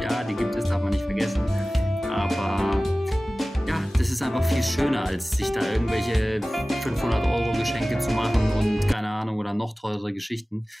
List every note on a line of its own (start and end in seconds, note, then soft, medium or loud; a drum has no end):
0.00 0.35 F2 medium
0.00 0.28 E4 medium
0.09 snare loud
0.09 closed hi-hat medium
0.25 0.34 F3 medium
0.25 0.34 A3 medium
0.25 0.34 B3 medium
0.25 0.35 D4 medium
0.25 0.35 G4 medium
0.25 snare soft
0.36 0.57 F3 medium
0.36 0.53 G3 medium
0.36 0.57 A3 medium
0.36 0.58 B3 medium
0.36 0.58 D4 medium
0.36 0.58 F4 medium
0.36 closed hi-hat soft
0.41 1.18 D4 medium
0.53 muted upright bass stroke soft
0.64 0.91 F2 medium
0.64 0.72 D4 soft
0.64 0.73 G4 soft
0.64 closed hi-hat medium
0.92 muted upright bass stroke soft
0.92 kick medium
0.92 closed hi-hat soft
1.08 1.45 G3 medium
1.20 1.50 D4 medium
1.20 snare medium
1.20 closed hi-hat medium
1.35 1.82 F3 medium
1.35 1.82 A3 medium
1.35 1.82 B3 medium
1.35 1.83 D4 medium
1.35 1.83 E4 medium
1.35 kick medium
1.47 1.62 G2 medium
1.47 2.21 E4 medium
1.47 open hi-hat medium
1.75 1.89 G2 medium
1.75 kick loud
1.75 closed hi-hat medium
2.02 2.23 F3 medium
2.02 2.23 A3 medium
2.02 2.23 B3 medium
2.02 2.23 D4 medium
2.02 2.23 F4 medium
2.02 muted upright bass stroke soft
2.02 closed hi-hat medium
2.17 2.55 F2 medium
2.17 2.58 F4 medium
2.30 2.37 D4 soft
2.30 2.39 A4 soft
2.30 snare loud
2.30 closed hi-hat medium
2.45 2.54 F3 medium
2.45 2.54 A3 medium
2.45 2.54 B3 medium
2.45 2.54 D4 medium
2.45 2.54 F4 medium
2.57 2.78 F3 medium
2.57 2.72 G3 medium
2.57 2.78 A3 medium
2.57 2.78 B3 medium
2.57 2.79 D4 medium
2.57 2.79 E4 medium
2.57 3.09 G4 medium
2.57 closed hi-hat medium
2.73 muted upright bass stroke soft
2.73 kick medium
2.85 3.11 F2 medium
2.85 2.93 D4 soft
2.85 2.94 E4 soft
2.85 closed hi-hat medium
3.11 3.63 A4 medium
3.11 muted upright bass stroke soft
3.11 kick medium
3.11 closed hi-hat medium
3.27 3.65 G3 medium
3.39 snare medium
3.39 closed hi-hat medium
3.54 3.95 F3 medium
3.54 3.95 A3 medium
3.54 3.95 B3 medium
3.54 3.95 D4 medium
3.54 3.95 G4 medium
3.54 kick medium
3.67 3.82 G2 medium
3.67 open hi-hat medium
3.95 4.10 F2 medium
3.95 kick loud
3.95 closed hi-hat medium
4.21 4.42 F3 medium
4.21 4.42 A3 medium
4.21 4.42 C4 medium
4.21 4.42 E4 medium
4.21 4.43 G4 medium
4.21 muted upright bass stroke soft
4.21 closed hi-hat medium
4.33 4.67 E4 medium
4.39 4.75 E2 medium
4.51 snare loud
4.51 closed hi-hat medium
4.67 4.75 F3 medium
4.67 4.75 A3 medium
4.67 4.75 C4 medium
4.67 4.75 E4 medium
4.67 4.75 A4 medium
4.77 4.92 F3 medium
4.77 4.98 F3 medium
4.77 4.98 A3 medium
4.77 4.99 C4 medium
4.77 5.03 D4 medium
4.77 4.99 E4 medium
4.77 4.99 G4 loud
4.77 closed hi-hat medium
4.93 muted upright bass stroke soft
5.05 5.30 E2 medium
5.05 5.13 E4 soft
5.05 5.14 A4 soft
5.05 closed hi-hat medium
5.32 muted upright bass stroke soft
5.32 kick medium
5.32 closed hi-hat medium
5.42 5.76 G4 medium
5.48 5.85 F3 medium
5.61 snare loud
5.61 closed hi-hat medium
5.75 6.15 F3 medium
5.75 6.16 A3 medium
5.75 6.16 C4 medium
5.75 6.16 E4 medium
5.75 6.16 G4 medium
5.75 kick medium
5.87 6.02 E2 medium
5.87 6.13 F4 medium
5.87 open hi-hat medium
6.15 6.29 D#2 medium
6.15 kick loud
6.15 closed hi-hat medium
6.42 6.62 F3 medium
6.42 6.62 C4 medium
6.42 6.63 C#4 medium
6.42 6.62 D#4 medium
6.42 6.63 G4 medium
6.42 muted upright bass stroke soft
6.42 closed hi-hat medium
6.54 6.94 C#2 medium
6.54 6.62 F4 medium
6.69 6.83 F4 medium
6.69 snare loud
6.69 closed hi-hat medium
6.85 6.94 F3 medium
6.85 6.95 C4 medium
6.85 6.95 C#4 medium
6.85 6.95 D#4 medium
6.85 6.95 A#4 medium
6.85 snare soft
6.96 7.11 D#3 medium
6.96 7.19 F3 medium
6.96 7.19 C4 medium
6.96 7.76 F4 medium
6.96 closed hi-hat medium
7.01 7.19 C#4 medium
7.01 7.19 D#4 medium
7.01 7.20 G4 loud
7.12 muted upright bass stroke soft
7.12 kick medium
7.24 7.50 C#2 medium
7.24 7.33 D#4 soft
7.24 7.34 A#4 soft
7.24 kick medium
7.52 7.77 C#2 medium
7.52 snare medium
7.68 snare medium
7.79 8.04 C2 medium
7.79 8.09 D#4 medium
7.79 7.95 G5 medium
7.79 snare medium
7.94 8.35 F3 medium
7.94 8.34 C4 medium
7.94 8.35 C#4 medium
7.94 8.35 D#4 medium
7.94 8.35 F4 medium
7.94 8.06 F5 medium
8.06 8.32 A#1 medium
8.06 8.36 F4 medium
8.06 8.32 D#5 medium
8.06 snare medium
8.23 snare medium
8.34 8.60 G#1 medium
8.34 8.55 D#3 medium
8.34 8.54 G#3 medium
8.34 8.55 A#3 medium
8.34 8.55 C4 medium
8.34 8.63 D#4 medium
8.34 8.55 G4 medium
8.34 kick loud
8.34 crash medium
8.49 closed hi-hat soft
8.61 8.93 G#4 loud
8.61 closed hi-hat medium
8.77 8.88 G1 medium
8.77 8.93 D#3 medium
8.77 8.93 G#3 medium
8.77 8.93 A#3 medium
8.77 8.93 C4 medium
8.77 8.93 F4 medium
8.89 8.93 G#2 medium
8.89 closed hi-hat medium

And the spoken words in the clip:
Ja, die gibt es, darf man nicht vergessen. Aber ja, das ist einfach viel schöner, als sich da irgendwelche 500 Euro Geschenke zu machen und keine Ahnung oder noch teurere Geschichten.